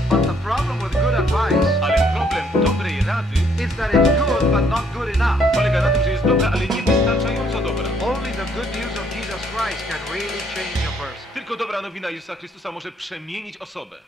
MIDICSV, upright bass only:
0, 0, Header, 1, 3, 480
1, 0, Start_track
1, 0, Tempo, 347625
1, 1277, Time_signature, 4, 2, 24, 8
1, 6080, Tempo, 371058
1, 7040, Tempo, 405132
1, 8000, Tempo, 459418
1, 8960, Tempo, 497100
1, 15483, End_track
2, 0, Start_track
2, 0, Title_t, "Upright bass"
2, 0, Program_c, 0, 32
2, 0, Note_on_c, 0, 35, 84
2, 300, Note_off_c, 0, 35, 0
2, 309, Note_on_c, 0, 30, 73
2, 779, Note_off_c, 0, 30, 0
2, 791, Note_on_c, 0, 34, 80
2, 1259, Note_off_c, 0, 34, 0
2, 1272, Note_on_c, 0, 35, 77
2, 1740, Note_off_c, 0, 35, 0
2, 1754, Note_on_c, 0, 38, 82
2, 2220, Note_off_c, 0, 38, 0
2, 2241, Note_on_c, 0, 42, 75
2, 2703, Note_off_c, 0, 42, 0
2, 2718, Note_on_c, 0, 39, 89
2, 3181, Note_off_c, 0, 39, 0
2, 3194, Note_on_c, 0, 40, 77
2, 3658, Note_off_c, 0, 40, 0
2, 3669, Note_on_c, 0, 42, 86
2, 4135, Note_off_c, 0, 42, 0
2, 4148, Note_on_c, 0, 44, 78
2, 4614, Note_off_c, 0, 44, 0
2, 4625, Note_on_c, 0, 40, 87
2, 5091, Note_off_c, 0, 40, 0
2, 5107, Note_on_c, 0, 33, 73
2, 5260, Note_on_c, 0, 31, 58
2, 5281, Note_off_c, 0, 33, 0
2, 5415, Note_off_c, 0, 31, 0
2, 5424, Note_on_c, 0, 28, 65
2, 5576, Note_off_c, 0, 28, 0
2, 5586, Note_on_c, 0, 37, 88
2, 6062, Note_off_c, 0, 37, 0
2, 6076, Note_on_c, 0, 35, 77
2, 6530, Note_off_c, 0, 35, 0
2, 6538, Note_on_c, 0, 33, 81
2, 7017, Note_off_c, 0, 33, 0
2, 7035, Note_on_c, 0, 37, 76
2, 7490, Note_off_c, 0, 37, 0
2, 7497, Note_on_c, 0, 35, 87
2, 7979, Note_off_c, 0, 35, 0
2, 7993, Note_on_c, 0, 33, 73
2, 8445, Note_off_c, 0, 33, 0
2, 8456, Note_on_c, 0, 31, 87
2, 8757, Note_off_c, 0, 31, 0
2, 8956, Note_on_c, 0, 33, 84
2, 12740, Note_off_c, 0, 33, 0
2, 15483, End_track
3, 0, Start_track
3, 0, Title_t, "Muted upright bass strokes"
3, 8780, Note_on_c, 9, 29, 35
3, 8884, Note_off_c, 9, 29, 0
3, 15483, End_track
0, 0, End_of_file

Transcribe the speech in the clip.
but the problem with good advice Ale problem dobrej rady is that it's good but not good enough. polega na tym, że jest dobra, ale nie wystarczająco dobra. Only the good news of Jesus Christ can really change a person. Tylko dobra nowina Jezusa Chrystusa może przemienić osobę.